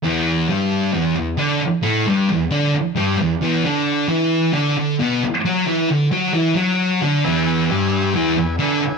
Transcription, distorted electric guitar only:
\new Staff \with { instrumentName = "Distorted electric guitar" } { \clef bass \time 4/4 \key b \dorian \tempo 4 = 133 <e, e>4 <g, g>4 <e, e>8 e,8 <d d'>8 r8 | <a, a>8 <g, g>8 e,8 <d d'>8 r8 <g, g>8 e,8 <e, e>8 | <d d'>4 <e e'>4 <d d'>8 d8 <b, b>8 r8 | <fis fis'>8 <e e'>8 d8 <fis fis'>8 <e e'>8 <fis fis'>4 <d d'>8 |
<e, e>4 <g, g>4 <e, e>8 e,8 <d d'>8 r8 | }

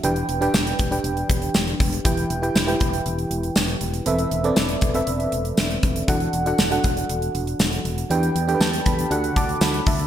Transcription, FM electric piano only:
<<
  \new Staff \with { instrumentName = "FM electric piano" } { \time 4/4 \key g \major \tempo 4 = 119 << { r1 | r1 | r1 | r1 |
r4 a''8 b''4 <a'' d'''>8 <fis'' b''>8 <e'' a''>8 | } \\ { <d' g' b' g''>8. <d' g' b' g''>4 <d' g' b' g''>4.~ <d' g' b' g''>16 r8 | <e' g' b' g''>8. <e' g' b' g''>8 <e' g' b' g''>4.~ <e' g' b' g''>16 r4 | <c' a' b' e''>8. <c' a' b' d''>4 <c' a' b' e''>4.~ <c' a' b' e''>16 r8 | <d' fis' a' fis''>8. <d' fis' a' fis''>8 <d' fis' a' fis''>4.~ <d' fis' a' fis''>16 r4 |
<d' g' b' g''>8. <d' g' a' b' g''>4 r16 <d' fis' a' fis''>4.~ <d' fis' a' fis''>16 r16 | } >> }
  \new Staff \with { instrumentName = "FM electric piano" } { \clef bass \time 4/4 \key g \major e4. r2 r8 | e4. r2 r8 | e4. r2 r8 | e4. r2 r8 |
e4. r8 d4. r8 | }
>>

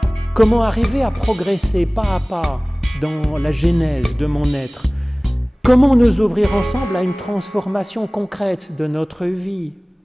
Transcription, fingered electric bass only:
\new Staff \with { instrumentName = "Fingered electric bass" } { \clef bass \time 4/4 \key e \major \tempo 4 = 75 e,,8 fis,,8 e,,8 r8 gis,,8 fis,,16 r16 e,,8. r16 | a,,8 b,,8 a,,8 r8 cis,8 b,,16 r16 a,,8. r16 | e,,8 r2. r8 | }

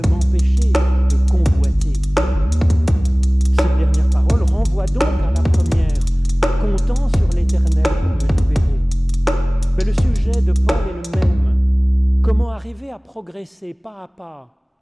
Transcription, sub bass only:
\new Staff \with { instrumentName = "Sub bass" } { \clef bass \time 4/4 \key f \dorian \tempo 4 = 169 c,1~ | c,8. g,,4~ g,,16 c,8 g,,16 ees,4~ ees,16 | c,1~ | c,8. g,,4~ g,,16 c,8 g,,16 ees,4~ ees,16 |
f,,1~ | f,,8. c,4~ c,16 f,,8 f,16 aes,,4~ aes,,16 | f,,1~ | f,,8. c,4~ c,16 f,,8 r4 c,8~ |
c,2. r4 | r1 | }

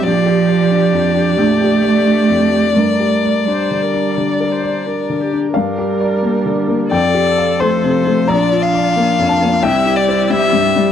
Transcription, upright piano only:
\new Staff \with { instrumentName = "Upright piano" } { \time 4/4 \key g \dorian \tempo 4 = 88 << { r1 | r1 | f''2 g''4 c'''4 | bes''4. a''8 g''2 | } \\ { \tuplet 3/2 { bes,,8 g'8 d''8 d'8 f,8 d'8 bes,,8 g'8 d''8 d'8 f,8 d'8 } | \tuplet 3/2 { g,8 g'8 d''8 d'8 d8 d'8 d8 bes'8 d''8 d'8 d8 d'8 } | \tuplet 3/2 { g,8 g'8 d''8 bes8 d8 bes8 f,8 g'8 f''8 a8 c8 a8 } | \tuplet 3/2 { bes,,8 f'8 d''8 bes8 f,8 bes8 c,8 e'8 c''8 g8 g,8 g8 } | } >> }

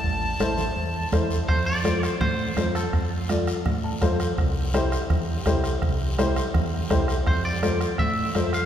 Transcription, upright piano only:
\new Staff \with { instrumentName = "Upright piano" } { \time 4/4 \key f \lydian \tempo 4 = 166 << { r1 | r1 | r2 r8 a''8 f''4 | r1 |
r1 | r1 | } \\ { r4 <e' a' c''>8 r4. <e' a' c''>8 r8 | r4 <f' a' c''>8 r4. <f' a' c''>8 r8 | r4 <f' a' d''>8 r4. <f' a' c''>8 r8 | r4 <e' g' c''>8 r4. <e' g' c''>8 r8 |
r4 <e' g' c''>8 r4. <e' g' c''>8 r8 | r4 <f' a' c''>8 r4. <f' a' c''>8 r8 | } >> }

